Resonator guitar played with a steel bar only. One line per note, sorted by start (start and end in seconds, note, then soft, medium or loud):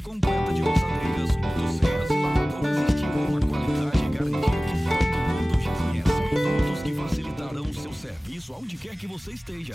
0.27 0.65 G4 medium
0.66 1.05 A4 loud
1.05 1.86 G4 medium
1.85 2.09 B4 medium
2.10 2.37 A4 loud
2.36 2.43 F#4 medium
2.64 4.18 D4 medium
4.43 4.49 A4 medium
4.52 4.91 G4 medium
4.91 5.30 A4 loud
5.30 5.78 G4 medium
6.09 6.35 A4 medium
6.36 8.14 B4 loud